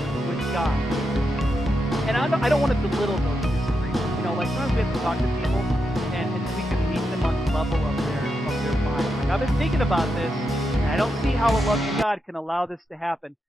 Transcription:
Already playing: picked electric bass G#1, overdriven electric guitar C#3 G#3 G#4, distorted electric guitar C#3 G#3, analog synth pad B4 F5 C#6, clean electric guitar C#5
0.15 picked electric bass B2, distorted electric guitar G#3, overdriven electric guitar G#3
0.39 picked electric bass C#2, overdriven electric guitar B3, distorted electric guitar F4, clean electric guitar B4, open hi-hat
0.65 picked electric bass C#2, overdriven electric guitar G#3, distorted electric guitar B3, kick
0.90 picked electric bass C#2, distorted electric guitar G#3, overdriven electric guitar G#4, snare, open hi-hat
1.15 picked electric bass C#3, overdriven electric guitar B3, distorted electric guitar B3, kick
1.39 picked electric bass C#2, overdriven electric guitar C#3, clean electric guitar C#5, kick, open hi-hat
1.44 distorted electric guitar C#3
1.66 picked electric bass C#2, overdriven electric guitar G#3, distorted electric guitar G#3, kick
1.91 picked electric bass G#1, distorted electric guitar C#3, overdriven electric guitar G#4, snare, open hi-hat
2.17 picked electric bass B2, distorted electric guitar G#3, overdriven electric guitar G#3
2.42 picked electric bass C#2, overdriven electric guitar B3, distorted electric guitar F4, open hi-hat
2.67 picked electric bass C#2, overdriven electric guitar G#3, distorted electric guitar B3, kick
2.92 picked electric bass C#2, distorted electric guitar G#3, overdriven electric guitar G#4, snare, open hi-hat
3.17 picked electric bass C#3, overdriven electric guitar B3, distorted electric guitar B3, kick
3.41 picked electric bass B1, overdriven electric guitar B2, distorted electric guitar B2, analog synth pad F#4 D#5 A#5, clean electric guitar D#5, kick, open hi-hat
3.68 picked electric bass B1, distorted electric guitar D#3, kick
3.93 picked electric bass F#1, distorted electric guitar F#3, overdriven electric guitar F#4, snare, open hi-hat
4.18 picked electric bass G#2, distorted electric guitar B3
4.42 picked electric bass B1, distorted electric guitar A#4, clean electric guitar D#5, open hi-hat
4.46 overdriven electric guitar D#4
4.69 picked electric bass B1, distorted electric guitar D#4, kick
4.93 picked electric bass B1, distorted electric guitar B3, overdriven electric guitar F#4, snare, open hi-hat
5.19 picked electric bass B2, distorted electric guitar D#4, overdriven electric guitar D#4, kick
5.44 picked electric bass B1, distorted electric guitar B2, overdriven electric guitar B2, clean electric guitar F#5, analog synth pad A#5, kick, open hi-hat
5.70 picked electric bass B1, distorted electric guitar D#3, kick
5.95 picked electric bass F#1, distorted electric guitar F#3, overdriven electric guitar F#4, snare, open hi-hat
6.20 picked electric bass G#2, distorted electric guitar B3
6.46 picked electric bass B1, overdriven electric guitar D#4, distorted electric guitar A#4, open hi-hat
6.71 picked electric bass B1, distorted electric guitar D#4, kick
6.95 picked electric bass B1, distorted electric guitar B3, overdriven electric guitar F#4, snare, open hi-hat
7.21 picked electric bass B2, overdriven electric guitar D#4, distorted electric guitar D#4, clean electric guitar D#5, kick
7.45 picked electric bass C#2, overdriven electric guitar C#3, distorted electric guitar C#3, analog synth pad B4 F5 C#6, kick, open hi-hat
7.49 clean electric guitar F5
7.72 picked electric bass C#2, overdriven electric guitar G#3, distorted electric guitar G#3, clean electric guitar C#5, kick
7.97 picked electric bass G#1, distorted electric guitar G#3, overdriven electric guitar G#4, snare, open hi-hat
8.22 picked electric bass B2, overdriven electric guitar G#3, distorted electric guitar B3, clean electric guitar C#5
8.47 picked electric bass C#2, overdriven electric guitar B3, distorted electric guitar G#4, clean electric guitar B4, open hi-hat
8.73 picked electric bass C#2, overdriven electric guitar G#3, distorted electric guitar F4, kick
8.97 picked electric bass C#2, distorted electric guitar B3, overdriven electric guitar G#4, snare, open hi-hat
9.23 picked electric bass C#3, overdriven electric guitar B3, distorted electric guitar F4, kick
9.48 picked electric bass C#2, distorted electric guitar C#3, overdriven electric guitar C#3, kick, open hi-hat
9.73 picked electric bass C#2, distorted electric guitar G#3, overdriven electric guitar G#3, kick
9.97 picked electric bass G#1, distorted electric guitar G#3, overdriven electric guitar G#4, snare, open hi-hat
10.23 picked electric bass B2, overdriven electric guitar G#3, distorted electric guitar B3
10.48 picked electric bass C#2, overdriven electric guitar B3, distorted electric guitar G#4, open hi-hat
10.74 picked electric bass C#2, overdriven electric guitar G#3, distorted electric guitar F4, kick
10.98 picked electric bass C#2, distorted electric guitar B3, overdriven electric guitar G#4, snare, open hi-hat
11.24 picked electric bass C#3, overdriven electric guitar B3, distorted electric guitar F4, kick
11.48 picked electric bass C#2, overdriven electric guitar C#3 F3 G#3 C#4 F4, distorted electric guitar C#3 G#3 C#4, analog synth pad F5 C#6, kick, crash
11.73 picked electric bass C#3, distorted electric guitar C#4, crash
11.78 distorted electric guitar G#3
11.98 clean electric guitar G#4, snare, crash

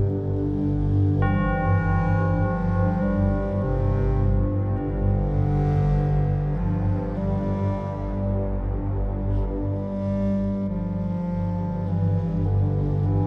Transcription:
Already playing: synth drone G1 G2, bass clarinet C3, singing bowl D4 D5
0.09 bass clarinet D3
1.22 tubular bells C4
1.27 bass clarinet E3
2.45 bass clarinet F3
3.02 bass clarinet G3
3.63 bass clarinet C3
4.80 bass clarinet D3
6.57 bass clarinet F3
7.17 bass clarinet G3
9.50 synth drone G1 G2, bass clarinet G3
10.68 bass clarinet F3
11.88 bass clarinet E3
12.45 bass clarinet D3
13.05 bass clarinet E3

